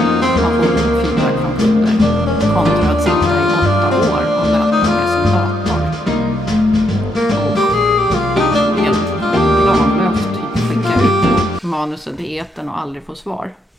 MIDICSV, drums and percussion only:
0, 0, Header, 1, 2, 480
1, 0, Start_track
1, 0, Key_signature, -3, "major"
1, 0, Tempo, 408163
1, 1375, Time_signature, 4, 2, 24, 8
1, 7134, Key_signature, -3, "minor"
1, 13627, End_track
2, 0, Start_track
2, 0, Title_t, "Drums"
2, 248, Note_on_c, 9, 38, 39
2, 366, Note_off_c, 9, 38, 0
2, 418, Note_on_c, 9, 25, 49
2, 418, Note_on_c, 9, 38, 45
2, 535, Note_off_c, 9, 38, 0
2, 731, Note_on_c, 9, 38, 40
2, 848, Note_off_c, 9, 38, 0
2, 900, Note_on_c, 9, 44, 62
2, 906, Note_on_c, 9, 38, 69
2, 1018, Note_off_c, 9, 44, 0
2, 1024, Note_off_c, 9, 38, 0
2, 1220, Note_on_c, 9, 38, 46
2, 1337, Note_off_c, 9, 38, 0
2, 1389, Note_off_c, 9, 25, 0
2, 1389, Note_on_c, 9, 25, 51
2, 1389, Note_on_c, 9, 38, 43
2, 1507, Note_off_c, 9, 38, 0
2, 1863, Note_on_c, 9, 44, 65
2, 1869, Note_on_c, 9, 38, 65
2, 1980, Note_off_c, 9, 44, 0
2, 1986, Note_off_c, 9, 38, 0
2, 2181, Note_on_c, 9, 38, 41
2, 2298, Note_off_c, 9, 38, 0
2, 2345, Note_off_c, 9, 25, 0
2, 2345, Note_on_c, 9, 25, 54
2, 2345, Note_on_c, 9, 38, 47
2, 2462, Note_off_c, 9, 38, 0
2, 2821, Note_on_c, 9, 44, 62
2, 2827, Note_on_c, 9, 38, 65
2, 2938, Note_off_c, 9, 44, 0
2, 2944, Note_off_c, 9, 38, 0
2, 3306, Note_off_c, 9, 25, 0
2, 3306, Note_on_c, 9, 25, 53
2, 3306, Note_on_c, 9, 38, 48
2, 3423, Note_off_c, 9, 38, 0
2, 3613, Note_on_c, 9, 38, 38
2, 3731, Note_off_c, 9, 38, 0
2, 3781, Note_on_c, 9, 44, 61
2, 3787, Note_on_c, 9, 38, 67
2, 3899, Note_off_c, 9, 44, 0
2, 3905, Note_off_c, 9, 38, 0
2, 4093, Note_on_c, 9, 38, 41
2, 4211, Note_off_c, 9, 38, 0
2, 4254, Note_off_c, 9, 25, 0
2, 4254, Note_on_c, 9, 25, 45
2, 4254, Note_on_c, 9, 38, 52
2, 4372, Note_off_c, 9, 38, 0
2, 4726, Note_on_c, 9, 44, 55
2, 4731, Note_on_c, 9, 38, 69
2, 4843, Note_off_c, 9, 44, 0
2, 4849, Note_off_c, 9, 38, 0
2, 5214, Note_off_c, 9, 25, 0
2, 5214, Note_on_c, 9, 25, 50
2, 5214, Note_on_c, 9, 38, 47
2, 5332, Note_off_c, 9, 38, 0
2, 5686, Note_on_c, 9, 44, 56
2, 5692, Note_on_c, 9, 38, 78
2, 5804, Note_off_c, 9, 44, 0
2, 5809, Note_off_c, 9, 38, 0
2, 6176, Note_off_c, 9, 25, 0
2, 6176, Note_on_c, 9, 25, 45
2, 6176, Note_on_c, 9, 38, 47
2, 6293, Note_off_c, 9, 38, 0
2, 6649, Note_on_c, 9, 44, 55
2, 6655, Note_on_c, 9, 38, 70
2, 6767, Note_off_c, 9, 44, 0
2, 6773, Note_off_c, 9, 38, 0
2, 6964, Note_on_c, 9, 38, 45
2, 7082, Note_off_c, 9, 38, 0
2, 7133, Note_off_c, 9, 25, 0
2, 7133, Note_on_c, 9, 25, 47
2, 7133, Note_on_c, 9, 38, 44
2, 7251, Note_off_c, 9, 38, 0
2, 7608, Note_on_c, 9, 44, 57
2, 7614, Note_on_c, 9, 38, 63
2, 7726, Note_off_c, 9, 44, 0
2, 7732, Note_off_c, 9, 38, 0
2, 7920, Note_on_c, 9, 38, 38
2, 7921, Note_on_c, 9, 36, 47
2, 8037, Note_off_c, 9, 38, 0
2, 8038, Note_off_c, 9, 36, 0
2, 8096, Note_off_c, 9, 25, 0
2, 8096, Note_on_c, 9, 25, 51
2, 8096, Note_on_c, 9, 38, 42
2, 8213, Note_off_c, 9, 38, 0
2, 8405, Note_on_c, 9, 38, 40
2, 8522, Note_off_c, 9, 38, 0
2, 8568, Note_on_c, 9, 44, 47
2, 8574, Note_on_c, 9, 38, 65
2, 8686, Note_off_c, 9, 44, 0
2, 8692, Note_off_c, 9, 38, 0
2, 8879, Note_on_c, 9, 38, 43
2, 8997, Note_off_c, 9, 38, 0
2, 9049, Note_off_c, 9, 25, 0
2, 9049, Note_on_c, 9, 25, 43
2, 9049, Note_on_c, 9, 38, 42
2, 9166, Note_off_c, 9, 38, 0
2, 9533, Note_on_c, 9, 44, 60
2, 9539, Note_on_c, 9, 38, 63
2, 9651, Note_off_c, 9, 44, 0
2, 9656, Note_off_c, 9, 38, 0
2, 9845, Note_on_c, 9, 38, 38
2, 9962, Note_off_c, 9, 38, 0
2, 10016, Note_off_c, 9, 25, 0
2, 10016, Note_on_c, 9, 25, 42
2, 10016, Note_on_c, 9, 38, 42
2, 10134, Note_off_c, 9, 38, 0
2, 10495, Note_on_c, 9, 44, 61
2, 10501, Note_on_c, 9, 38, 66
2, 10612, Note_off_c, 9, 44, 0
2, 10618, Note_off_c, 9, 38, 0
2, 10984, Note_off_c, 9, 25, 0
2, 10984, Note_on_c, 9, 25, 52
2, 10984, Note_on_c, 9, 38, 42
2, 11102, Note_off_c, 9, 38, 0
2, 11457, Note_on_c, 9, 44, 49
2, 11463, Note_on_c, 9, 38, 65
2, 11574, Note_off_c, 9, 44, 0
2, 11580, Note_off_c, 9, 38, 0
2, 11940, Note_off_c, 9, 25, 0
2, 11940, Note_on_c, 9, 25, 47
2, 11940, Note_on_c, 9, 38, 47
2, 12058, Note_off_c, 9, 38, 0
2, 12414, Note_on_c, 9, 44, 51
2, 12420, Note_on_c, 9, 38, 68
2, 12532, Note_off_c, 9, 44, 0
2, 12537, Note_off_c, 9, 38, 0
2, 12732, Note_on_c, 9, 38, 43
2, 12850, Note_off_c, 9, 38, 0
2, 12904, Note_off_c, 9, 25, 0
2, 12904, Note_on_c, 9, 25, 53
2, 12904, Note_on_c, 9, 38, 45
2, 13022, Note_off_c, 9, 38, 0
2, 13205, Note_on_c, 9, 36, 49
2, 13323, Note_off_c, 9, 36, 0
2, 13369, Note_on_c, 9, 44, 62
2, 13375, Note_on_c, 9, 38, 68
2, 13486, Note_off_c, 9, 44, 0
2, 13492, Note_off_c, 9, 38, 0
2, 13627, Note_off_c, 9, 25, 0
2, 13627, End_track
0, 0, End_of_file